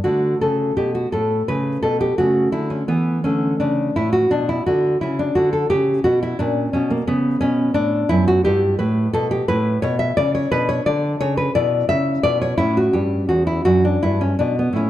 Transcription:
0.04 D3 A3 F#4
0.41 C#3 A4
0.77 B2 G4
0.95 F#4
1.12 A2 A4
1.48 C#3 B4
1.82 B2 A4
2.01 G4
2.18 C#3 A3 F#4
2.52 D3 E4
2.70 C#4
2.88 E3 B3
3.24 D3 A3 C#4
3.60 C#3 D4
3.96 A2 E4
4.13 F#4
4.31 B2 D4
4.49 E4
4.66 D3 F#4
5.01 C#3 E4
5.19 D4
5.35 D3 F#4
5.53 A4
5.70 C#3 G4
6.04 B2 F#4
6.23 E4
6.39 A#2 C#4 D4
6.73 B2 C#4
6.90 A#3
7.07 C#3 B3
7.41 B2 B3 C#4
7.74 A2 D4
8.09 F#2 E4
8.28 F#4
8.45 G2 E4 G4
8.79 A2 B4
9.13 B2 A4
9.31 G4
9.48 A2 E4 B4
9.82 B2 C#5
9.99 E5
10.17 C#3 D5
10.35 C#5
10.51 B2 D4 B4
10.69 C#5
10.86 D3 D5
11.20 C#3 C#5
11.37 B4
11.55 B2 E4 D5
11.89 C#3 E5
12.23 B2 D5
12.42 C#5
12.58 A2 C#4 E4
12.77 F#4
12.93 G2 G4
13.29 E2 F#4
13.47 E4
13.65 F#2 D4 F#4
13.85 D4
14.03 G2 E4
14.21 C#4
14.39 B2 D4
14.59 B3
14.73 A2 A3 C#4 E4

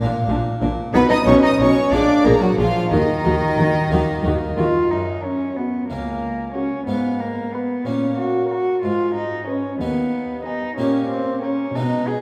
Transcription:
Already playing: A#2 A#3 D4 F4
0.29 A#1 A#2 D4
0.61 A#1 A#2 D4
0.93 B1 B2 B3 D#4 B4 B5
1.10 D#4 D#5 D#6
1.26 B1 B2 C#4 D#4 C#5 C#6
1.42 D#4 D#5 D#6
1.59 B1 B2 C#4 D#4 C#5 C#6
1.92 A#1 A#2 G#3 A#3 D4 F4 G#4 D5 D6
2.25 A#1 A#2 A#3 G#4 A#4 A#5
2.41 F#3 F#4 F#5
2.58 A#1 A#2 F3 F4 G#4 F5
2.91 D#2 D#3 D#4 F#4 D#5
3.25 D#2 D#3 F#4
3.58 D#2 D#3 F#4
3.91 D#2 D#3 A#3 D#4 F#4
4.24 D#2 D#3 F#4
4.57 D#2 D#3 F4 F#4
4.91 F#2 D#4
5.24 C#4
5.57 B3 F#4 C#5 F#5
5.89 C#2 A#3 C#4
6.54 C#4 F#4 C#5 F#5
6.87 G#2 B3 F4
7.20 A#3
7.52 B3 B4 F5
7.85 A#2 A#3 C#4
8.18 F#4
8.50 F#4 A#4 C#5 F#5
8.83 G#2 F4
9.15 D#4
9.47 C#4 B4 D#5 G#5
9.80 D#2 B3 D#4
10.45 D#4 B4 D#5 G#5
10.78 A#2 A#3 C#4 G4
11.10 C4
11.42 C#4 A#4 C#5 G5
11.75 B2 G#3 B3 D#4
12.08 G#4

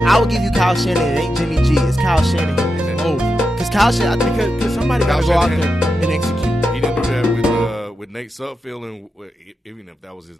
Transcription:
Already playing: A#1 A3 A#3 C4 C#4 F4 A#4
0.14 muted steel-string acoustic guitar stroke, cowbell, maracas
0.35 F5, maracas
0.55 A#1 F3 A#3 C#4 F4 A#4, cowbell, maracas
0.75 A#3 C#4 F4, cowbell, maracas
0.95 F3 A#3 C#4 F4, cowbell, maracas
1.16 A#4, maracas
1.36 F3 A#3 C#4 F4, cowbell, maracas
1.56 C2 A#3 C#4 F4 D#5, maracas
1.77 muted steel-string acoustic guitar stroke, cowbell, maracas
1.97 A#4, maracas
2.17 F2 C3 D#3 A#3 C4 F#4, cowbell, maracas
2.37 A#3 C4 D#4 F#4, cowbell, maracas
2.57 C3 D#3 A3 C4 F4 A4, cowbell, maracas
2.78 C5, maracas
2.98 C3 D#3 A3 C4 F4, cowbell, maracas
3.18 A#1 A3 C4 F4, maracas
3.39 A#4, muted steel-string acoustic guitar stroke, cowbell, maracas
3.59 F4, maracas
3.79 A#1 F3 A#3 C#4 F4, cowbell, maracas
4.00 A#3 C#4 F4 A#4, cowbell, maracas
4.20 F3 A#3 C#4 F4, cowbell, maracas
4.40 A#4, maracas
4.60 F3 A#3 C#4 F4, cowbell, maracas
4.80 C2 A#3 C#4 F4 D#5, maracas
5.01 muted steel-string acoustic guitar stroke, cowbell, maracas
5.21 A#4, maracas
5.41 F2 C3 D#3 A#3 C4 F#4, cowbell, maracas
5.62 A#3 C4 D#4 F#4, cowbell, maracas
5.82 C3 D#3 A3 C4 F4 A4, cowbell, maracas
6.02 C5, maracas
6.22 C3 D#3 A3 C4 F4, cowbell, maracas
6.42 A#1 A3 C4 F4, maracas
6.62 A#4, muted steel-string acoustic guitar stroke, cowbell, maracas
6.83 F4, high bongo, maracas
6.97 high bongo
7.03 A#1 F3 A#3 C#4 F4, cowbell, maracas
7.23 A#3 C#4 F4 A#4, cowbell, low bongo, maracas
7.44 A#1 A#2 F3 A#3 C#4 F4 A#4, low bongo, maracas

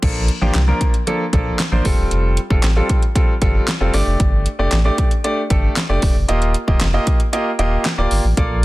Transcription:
0.02 A#1 F3 A#3 D4 A4, kick, closed hi-hat, crash
0.28 closed hi-hat
0.41 A1 F3 A#3 D4 G4
0.55 C2, snare, clap, closed hi-hat
0.68 F3 A#3 D4 A#4
0.81 kick, closed hi-hat
0.94 closed hi-hat
1.07 F3 A#3 D4 A4, closed hi-hat
1.33 A#1 F3 A#3 D4 A4, kick, closed hi-hat
1.59 snare, clap, closed hi-hat
1.72 A1 F3 A#3 D4 C5
1.85 F1 G3 C4 F4 A4, kick, open hi-hat
1.98 D#1
2.11 F1, closed hi-hat
2.37 closed hi-hat
2.50 F1 G3 C4 F4 A4, kick
2.63 A1, snare, clap, closed hi-hat
2.76 G3 C4 F4 A4
2.89 kick, closed hi-hat
3.02 closed hi-hat
3.15 G3 C4 F4 A4, kick, closed hi-hat
3.41 G1 G3 C4 F4 A4, kick, closed hi-hat
3.68 snare, clap, closed hi-hat
3.80 F1 G3 C4 F4 A4
3.94 G1 A3 D4 G4 D5, open hi-hat
4.07 F1
4.20 G1, kick, closed hi-hat
4.46 closed hi-hat
4.59 F1 A3 D4 G4 D5
4.72 A1, snare, clap, closed hi-hat
4.85 A3 D4 G4 D5
4.98 kick, closed hi-hat
5.11 closed hi-hat
5.24 A3 D4 G4 D5, closed hi-hat
5.50 G1 A3 D4 G4 A4, kick, closed hi-hat
5.76 snare, clap, closed hi-hat
5.89 F1 A3 D4 G4 D5
6.02 D#1, kick, open hi-hat
6.16 F1
6.28 D#1 A#3 F4 G4 D#5, closed hi-hat
6.42 closed hi-hat
6.54 closed hi-hat
6.67 D1 A#3 F4 G4 D#5, kick
6.81 F1, snare, clap, closed hi-hat
6.94 A#3 F4 G4 D#5
7.07 kick, closed hi-hat
7.20 closed hi-hat
7.33 A#3 F4 G4 D#5, closed hi-hat
7.59 D#1 A#3 F4 G4 D#5, closed hi-hat
7.85 snare, clap, closed hi-hat
7.98 D1 A#3 F4 G4 D5
8.11 G1, open hi-hat
8.24 A1
8.37 A#1 A#3 F4 A4 D5, kick, closed hi-hat

